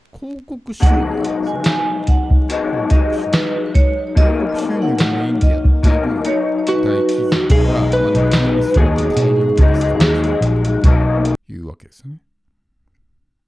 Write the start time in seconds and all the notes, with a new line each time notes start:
0.80 B2 F#3 F#5, kick, closed hi-hat
0.84 G#3 D#4
1.24 closed hi-hat
1.47 G#5
1.64 snare, closed hi-hat
2.07 F#5, kick, closed hi-hat
2.30 kick
2.49 B2 F#3 G#3 D#4, closed hi-hat
2.90 G#3 D#4 D#5, kick, closed hi-hat
2.94 F#3
3.33 B4, snare, closed hi-hat
3.74 C#5, kick, closed hi-hat
4.15 B2 F#3 D#5, kick, closed hi-hat
4.19 A#3 D#4
4.58 closed hi-hat
4.82 F#5
4.99 snare, closed hi-hat
5.41 D#5, kick, closed hi-hat
5.65 kick
5.83 B2 F#3 A#3 D#4, kick, closed hi-hat
6.24 F#3 D#4 C#5, closed hi-hat
6.67 F#4 B4, closed hi-hat
7.09 closed hi-hat
7.32 snare
7.50 B1 B2 F#3 G#3 D#4 G#4, kick, closed hi-hat, crash
7.92 B4, closed hi-hat
8.15 B1 G#3 D#4, closed hi-hat
8.19 F#3
8.32 snare, closed hi-hat
8.74 D#2 B2 F#3 G#3 G#4, kick, closed hi-hat
8.80 D#4
8.98 closed hi-hat
9.16 B2, closed hi-hat
9.57 C#2 B2 F#3 G#3, kick, closed hi-hat
9.62 D#4
9.81 closed hi-hat
9.99 D#2 F#3 G#3, snare, closed hi-hat
10.04 D#4
10.24 closed hi-hat
10.41 A#1, closed hi-hat
10.65 closed hi-hat
10.83 B1 B2 F#3 A#3 D#4, kick, closed hi-hat
11.25 closed hi-hat